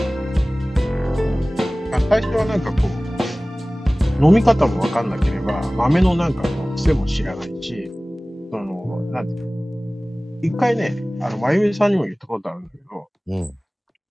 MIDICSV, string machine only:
0, 0, Header, 1, 2, 480
1, 0, Start_track
1, 0, Key_signature, 0, "major"
1, 0, Tempo, 810811
1, 451, Time_signature, 4, 2, 24, 8
1, 7089, End_track
2, 0, Start_track
2, 0, Title_t, "String machine"
2, 0, Program_c, 0, 50
2, 0, Note_on_c, 0, 70, 81
2, 0, Note_on_c, 0, 79, 66
2, 0, Note_on_c, 0, 84, 64
2, 0, Note_on_c, 0, 88, 87
2, 442, Note_off_c, 0, 84, 0
2, 443, Note_off_c, 0, 70, 0
2, 443, Note_on_c, 0, 83, 68
2, 445, Note_on_c, 0, 69, 78
2, 1383, Note_off_c, 0, 79, 0
2, 1384, Note_off_c, 0, 88, 0
2, 1397, Note_off_c, 0, 83, 0
2, 1398, Note_off_c, 0, 69, 0
2, 1408, Note_on_c, 0, 81, 70
2, 1410, Note_on_c, 0, 77, 66
2, 1410, Note_on_c, 0, 86, 80
2, 1411, Note_on_c, 0, 58, 79
2, 2360, Note_off_c, 0, 81, 0
2, 2361, Note_off_c, 0, 58, 0
2, 2361, Note_off_c, 0, 77, 0
2, 2361, Note_off_c, 0, 86, 0
2, 2372, Note_on_c, 0, 79, 77
2, 2374, Note_on_c, 0, 72, 72
2, 2375, Note_on_c, 0, 83, 72
2, 2375, Note_on_c, 0, 88, 90
2, 3798, Note_off_c, 0, 83, 0
2, 3811, Note_on_c, 0, 82, 67
2, 4272, Note_off_c, 0, 79, 0
2, 4273, Note_off_c, 0, 72, 0
2, 4273, Note_off_c, 0, 88, 0
2, 4286, Note_off_c, 0, 82, 0
2, 7089, End_track
0, 0, End_of_file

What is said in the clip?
うん。あ最初はなんかこう、飲み方もわかんなければ、豆のなんかその癖も知らないし、その、なんていうの？一回ね、あの、まゆみさんにも言ったことあるんだけど、うん。